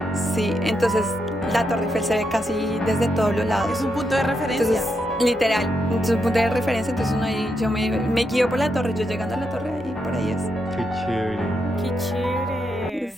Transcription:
0.00 F#1 F#2
0.13 F#3
0.24 D4
0.37 G#4
0.49 B4
0.60 D5
0.72 G#5
0.84 B5
0.96 D5
1.07 B4
1.19 G#4
1.31 D4
1.41 F1 F2
1.54 F3
1.65 C#4
1.76 G#4
1.88 C#5
2.00 G#4
2.11 G#5
2.23 C#6
2.35 C#5
2.46 G#4
2.57 C#4
2.69 F3
2.80 F#1 F#2
2.92 C#3
3.04 C#4
3.15 A4
3.27 C#5
3.38 A4
3.49 A5
3.60 C#6
3.71 C#5
3.83 A4
3.95 C#4
4.07 C#3
4.17 F1 F2
4.29 F3
4.40 C#4
4.52 G#4
4.64 B4
4.75 C#5
4.87 G#5
4.98 B5
5.10 C#5
5.22 B4
5.33 G#4
5.46 C#4
5.55 F#1 F#2
5.68 C#3
5.79 C#4
5.91 F#4
6.03 A4
6.14 C#5
6.26 F#5
6.38 A5
6.49 C#5
6.62 A4
6.73 F#4
6.85 C#4
6.97 C#2
7.09 G#2
7.21 C#4
7.33 F4
7.46 D2
7.58 A2
7.70 A3
7.82 F#4
7.94 C#2
8.07 G#2
8.20 C#4
8.32 F4
8.44 F#1 F#2
8.57 C#3
8.70 C#4
8.83 F#4
8.95 A4
9.08 C#5
9.21 F#5
9.33 A5
9.46 C#5
9.59 A4
9.71 F#4
9.84 C#4
9.96 F#1 F#2
10.08 C#3
10.20 C#4
10.33 F#4
10.44 A4
10.56 C#5
10.67 F#5
10.79 A5
10.91 F#5
11.03 C#5
11.15 A4
11.27 F#4
11.38 F#1 F#2
11.51 F#3
11.63 D4
11.75 G#4
11.87 B4
12.00 D5
12.11 G#5
12.24 B5
12.36 G#5
12.48 D5
12.59 B4
12.71 G#4
12.82 F1 F2

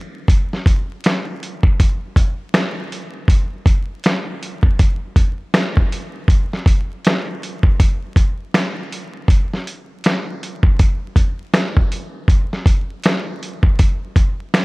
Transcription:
0.28 kick, closed hi-hat
0.53 snare
0.66 kick, closed hi-hat
1.04 finger snap, snare, closed hi-hat
1.43 closed hi-hat
1.63 kick
1.80 kick, closed hi-hat
2.16 kick, closed hi-hat
2.54 finger snap, snare, closed hi-hat
2.92 closed hi-hat
3.28 kick, closed hi-hat
3.66 kick, closed hi-hat
4.04 finger snap, snare, closed hi-hat
4.43 closed hi-hat
4.63 kick
4.79 kick, closed hi-hat
5.16 kick, closed hi-hat
5.54 finger snap, snare, closed hi-hat
5.77 kick
5.92 closed hi-hat
6.28 kick, closed hi-hat
6.53 snare
6.66 kick, closed hi-hat
7.04 finger snap, snare, closed hi-hat
7.43 closed hi-hat
7.63 kick
7.80 kick, closed hi-hat
8.16 kick, closed hi-hat
8.54 finger snap, snare, closed hi-hat
8.92 closed hi-hat
9.28 kick, closed hi-hat
9.54 snare
9.67 closed hi-hat
10.04 finger snap, snare, closed hi-hat
10.43 closed hi-hat
10.63 kick
10.79 kick, closed hi-hat
11.16 kick, closed hi-hat
11.54 finger snap, snare, closed hi-hat
11.77 kick
11.92 closed hi-hat
12.28 kick, closed hi-hat
12.53 snare
12.66 kick, closed hi-hat
13.04 finger snap, snare, closed hi-hat
13.43 closed hi-hat
13.63 kick
13.79 kick, closed hi-hat
14.16 kick, closed hi-hat
14.54 finger snap, snare, closed hi-hat

